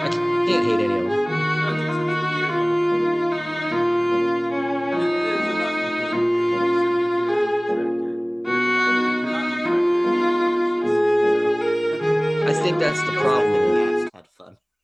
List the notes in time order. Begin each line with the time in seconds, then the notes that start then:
0.03 A#1 F4
0.46 G#3 B3 D4
1.08 G#4
1.27 D#2 F#4
1.68 A#3 D#4
1.89 F4
2.08 F#4
2.49 F4
2.91 A#3 D#4
3.31 D#4
3.70 A#2 F4
4.11 A#3 C#4 F4
4.52 C#4
4.92 F2 D#4
5.34 A3 C4 F4
6.12 A#2 F4
6.52 A#3 C#4 F4
7.28 G#4
7.68 A#3 C#4 F4
8.46 B2 F#4
8.86 F#3 B3 D#4
9.26 D#4
9.65 F2 F4
10.03 G#3 B3 D#4
10.83 A#2 G#4
11.22 F3 A#3 D4
11.61 A#4
12.01 D#2 G#4
12.21 A#4
12.40 F#3 A#3 D#4 G#4
12.61 F4
12.80 F#4
13.20 G#2 G#4
13.63 F3 B3 F4
14.07 D#4